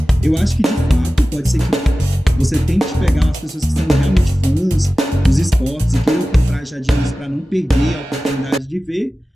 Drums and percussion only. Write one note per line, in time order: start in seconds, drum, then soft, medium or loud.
0.09 kick loud
0.09 closed hi-hat medium
0.23 closed hi-hat soft
0.37 closed hi-hat medium
0.50 closed hi-hat soft
0.64 snare loud
0.77 closed hi-hat soft
0.90 kick medium
0.90 closed hi-hat medium
1.05 closed hi-hat medium
1.17 kick medium
1.17 closed hi-hat medium
1.32 closed hi-hat medium
1.45 closed hi-hat medium
1.59 snare soft
1.59 closed hi-hat soft
1.73 snare loud
1.86 kick medium
1.86 closed hi-hat soft
2.00 open hi-hat medium
2.12 closed hi-hat soft
2.27 kick loud
2.27 closed hi-hat medium
2.40 closed hi-hat soft
2.54 snare soft
2.54 closed hi-hat medium
2.67 closed hi-hat soft
2.81 snare loud
2.94 closed hi-hat soft
3.08 kick medium
3.08 closed hi-hat medium
3.22 kick medium
3.22 closed hi-hat medium
3.34 closed hi-hat medium
3.49 closed hi-hat soft
3.62 closed hi-hat medium
3.76 snare soft
3.76 closed hi-hat soft
3.90 snare loud
4.03 closed hi-hat medium
4.16 kick loud
4.16 open hi-hat medium
4.29 closed hi-hat soft
4.43 closed hi-hat medium
4.56 closed hi-hat soft
4.70 closed hi-hat medium
4.84 closed hi-hat soft
4.98 snare loud
5.11 closed hi-hat soft
5.25 kick medium
5.25 closed hi-hat medium
5.39 closed hi-hat medium
5.52 kick medium
5.52 closed hi-hat medium
5.66 closed hi-hat medium
5.79 closed hi-hat medium
5.94 snare soft
5.94 closed hi-hat soft
6.08 snare loud
6.20 closed hi-hat soft
6.34 kick medium
6.34 open hi-hat medium
6.47 closed hi-hat medium
6.89 kick loud
6.89 snare loud
6.89 crash medium
7.70 kick loud
7.70 snare loud
7.70 crash medium
8.12 snare medium
8.25 snare medium
8.52 snare medium